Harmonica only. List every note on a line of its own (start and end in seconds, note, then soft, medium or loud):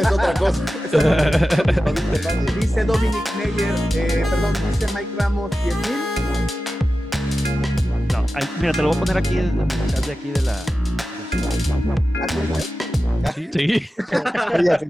2.94 3.09 A#4 medium
3.13 3.21 F4 medium
3.27 3.38 F4 medium
3.59 3.86 D#4 medium
4.23 4.51 G#4 medium
5.52 5.67 D#4 medium
5.70 6.60 G#4 loud